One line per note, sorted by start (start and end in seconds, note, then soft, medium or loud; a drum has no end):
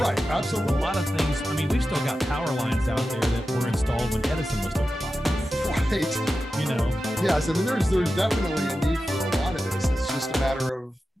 0.00 0.15 A3 medium
0.00 0.19 A4 loud
0.05 0.16 G2 loud
0.05 closed hi-hat soft
0.05 cabasa medium
0.17 0.28 G1 loud
0.17 0.65 F4 medium
0.17 0.70 F5 loud
0.17 kick loud
0.17 snare loud
0.17 clap loud
0.17 closed hi-hat medium
0.17 cabasa soft
0.30 closed hi-hat soft
0.30 cabasa soft
0.43 0.54 G2 medium
0.43 open hi-hat loud
0.56 0.67 G2 loud
0.56 closed hi-hat medium
0.56 cabasa medium
0.68 0.79 G1 loud
0.68 1.16 D4 medium
0.68 1.16 D5 loud
0.68 kick loud
0.68 closed hi-hat medium
0.68 cabasa soft
0.81 closed hi-hat soft
0.81 cabasa soft
0.94 1.05 G2 loud
0.94 open hi-hat loud
1.07 1.17 G2 medium
1.07 closed hi-hat medium
1.07 cabasa medium
1.19 1.41 G1 medium
1.19 1.67 D4 medium
1.19 1.66 D5 loud
1.19 kick loud
1.19 snare loud
1.19 clap medium
1.19 closed hi-hat soft
1.19 cabasa soft
1.32 closed hi-hat soft
1.32 cabasa soft
1.45 1.55 G2 medium
1.45 open hi-hat loud
1.57 1.68 G2 medium
1.57 closed hi-hat medium
1.57 cabasa medium
1.70 1.92 C2 loud
1.70 2.18 C4 medium
1.70 2.17 C5 loud
1.70 kick loud
1.70 closed hi-hat medium
1.70 cabasa soft
1.83 closed hi-hat soft
1.83 cabasa soft
1.96 2.06 C3 loud
1.96 clap soft
1.96 open hi-hat loud
2.08 2.19 C3 loud
2.08 closed hi-hat soft
2.08 cabasa medium
2.21 2.32 C2 loud
2.21 3.45 C4 medium
2.21 3.44 C5 loud
2.21 kick loud
2.21 snare loud
2.21 clap medium
2.21 closed hi-hat medium
2.21 cabasa medium
2.34 closed hi-hat soft
2.34 cabasa soft
2.46 2.57 C3 medium
2.46 open hi-hat loud
2.59 2.70 C3 loud
2.59 closed hi-hat medium
2.59 cabasa medium
2.72 2.93 C2 medium
2.72 kick loud
2.72 closed hi-hat soft
2.72 cabasa soft
2.85 closed hi-hat soft
2.85 cabasa soft
2.97 3.08 C3 medium
2.97 snare medium
2.97 open hi-hat loud
3.10 3.21 C3 loud
3.10 closed hi-hat soft
3.10 cabasa medium
3.23 3.33 C2 medium
3.23 kick loud
3.23 snare loud
3.23 clap medium
3.23 closed hi-hat medium
3.23 cabasa soft
3.36 closed hi-hat soft
3.36 cabasa soft
3.48 3.59 C3 medium
3.48 3.72 G3 medium
3.48 3.72 G4 loud
3.48 open hi-hat loud
3.61 3.72 C3 medium
3.61 closed hi-hat soft
3.61 cabasa medium
3.73 3.95 D2 loud
3.73 4.21 A3 medium
3.73 4.26 A4 loud
3.73 kick loud
3.73 closed hi-hat soft
3.73 cabasa medium
3.86 closed hi-hat soft
3.86 cabasa soft
3.99 4.10 D1 loud
3.99 open hi-hat loud
4.12 4.22 D1 loud
4.12 closed hi-hat medium
4.12 cabasa medium
4.24 4.35 D2 loud
4.24 4.72 F4 medium
4.24 4.72 F5 loud
4.24 kick loud
4.24 snare loud
4.24 clap medium
4.24 closed hi-hat medium
4.24 cabasa medium
4.37 closed hi-hat soft
4.37 cabasa soft
4.50 4.61 D1 medium
4.50 open hi-hat loud
4.62 4.73 D1 loud
4.62 closed hi-hat medium
4.62 cabasa medium
4.75 4.86 D2 loud
4.75 5.23 D4 medium
4.75 5.25 D5 loud
4.75 kick loud
4.75 closed hi-hat soft
4.75 cabasa medium
4.88 closed hi-hat soft
4.88 cabasa soft
5.00 5.11 D1 loud
5.00 open hi-hat loud
5.13 5.24 D1 medium
5.13 closed hi-hat medium
5.13 cabasa medium
5.26 5.47 D2 medium
5.26 5.38 D4 medium
5.26 5.37 D5 loud
5.26 kick loud
5.26 snare loud
5.26 clap medium
5.26 closed hi-hat soft
5.26 cabasa medium
5.39 closed hi-hat soft
5.39 cabasa soft
5.51 5.62 D1 medium
5.51 5.99 C4 medium
5.51 6.00 C5 loud
5.51 open hi-hat loud
5.64 5.75 D1 medium
5.64 closed hi-hat soft
5.64 cabasa medium
5.77 5.98 A1 loud
5.77 kick loud
5.77 closed hi-hat medium
5.77 cabasa medium
5.90 closed hi-hat soft
5.90 cabasa soft
6.02 6.13 A2 loud
6.02 6.50 C4 medium
6.02 6.54 C5 loud
6.02 open hi-hat loud
6.15 6.26 A2 loud
6.15 closed hi-hat soft
6.15 cabasa medium
6.28 6.39 A1 loud
6.28 kick loud
6.28 snare loud
6.28 clap medium
6.28 closed hi-hat medium
6.28 cabasa medium
6.41 closed hi-hat soft
6.41 cabasa soft
6.53 6.64 A2 medium
6.53 6.77 A#3 medium
6.53 6.79 A#4 medium
6.53 open hi-hat loud
6.66 6.77 A2 loud
6.66 closed hi-hat soft
6.66 cabasa medium
6.78 7.00 A1 medium
6.78 7.51 C4 medium
6.78 7.57 C5 loud
6.78 kick loud
6.78 closed hi-hat soft
6.78 cabasa medium
6.91 closed hi-hat soft
6.91 cabasa soft
7.04 7.15 A2 medium
7.04 open hi-hat loud
7.17 7.28 A2 loud
7.17 closed hi-hat medium
7.17 cabasa medium
7.30 7.51 A1 loud
7.30 kick loud
7.30 snare loud
7.30 clap medium
7.30 closed hi-hat medium
7.30 cabasa medium
7.42 closed hi-hat soft
7.42 cabasa soft
7.55 7.66 A2 loud
7.55 7.79 G3 medium
7.55 7.81 G4 loud
7.55 open hi-hat loud
7.68 7.78 A2 medium
7.68 closed hi-hat medium
7.68 cabasa medium
7.80 8.02 G1 loud
7.80 8.28 A3 medium
7.80 8.33 A4 loud
7.80 kick loud
7.80 closed hi-hat medium
7.80 cabasa soft
7.93 closed hi-hat soft
7.93 cabasa soft
8.06 8.17 G2 loud
8.06 open hi-hat loud
8.19 8.29 G2 loud
8.19 closed hi-hat medium
8.19 cabasa medium
8.31 8.42 G1 loud
8.31 8.79 F4 medium
8.31 8.84 F5 loud
8.31 kick loud
8.31 snare loud
8.31 clap medium
8.31 closed hi-hat medium
8.31 cabasa soft
8.44 closed hi-hat soft
8.44 cabasa soft
8.57 8.67 G2 medium
8.57 open hi-hat loud
8.69 8.80 G2 loud
8.69 closed hi-hat medium
8.69 cabasa medium
8.82 8.93 G1 loud
8.82 9.06 E4 medium
8.82 9.08 E5 loud
8.82 kick loud
8.82 closed hi-hat medium
8.82 cabasa soft
8.95 closed hi-hat soft
8.95 cabasa soft
9.08 9.18 G2 medium
9.08 9.55 D4 medium
9.08 9.60 D5 loud
9.08 open hi-hat loud
9.20 9.31 G2 medium
9.20 closed hi-hat medium
9.20 cabasa medium
9.33 9.54 G1 medium
9.33 kick loud
9.33 snare loud
9.33 clap medium
9.33 closed hi-hat medium
9.33 cabasa medium
9.46 closed hi-hat soft
9.46 cabasa soft
9.58 9.69 G2 medium
9.58 10.69 C4 medium
9.58 10.69 C5 loud
9.58 open hi-hat loud
9.71 9.82 G2 medium
9.71 closed hi-hat medium
9.71 cabasa medium
9.84 10.05 C2 loud
9.84 kick loud
9.84 closed hi-hat medium
9.84 cabasa soft
9.97 closed hi-hat soft
9.97 cabasa soft
10.09 10.20 C3 loud
10.09 clap medium
10.09 open hi-hat loud
10.22 10.33 C3 loud
10.22 closed hi-hat medium
10.22 cabasa medium
10.35 10.45 C2 loud
10.35 kick loud
10.35 snare loud
10.35 clap medium
10.35 closed hi-hat medium
10.35 cabasa medium
10.47 closed hi-hat soft
10.47 cabasa soft
10.60 10.69 C3 medium
10.60 open hi-hat loud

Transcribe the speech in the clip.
Right, Because absolutely. A lot of things. I mean, we've still got power lines out there that were installed when Edison was still alive. right. You know, Yes, I mean there's there's definitely a need for a lot of this. It's just a matter of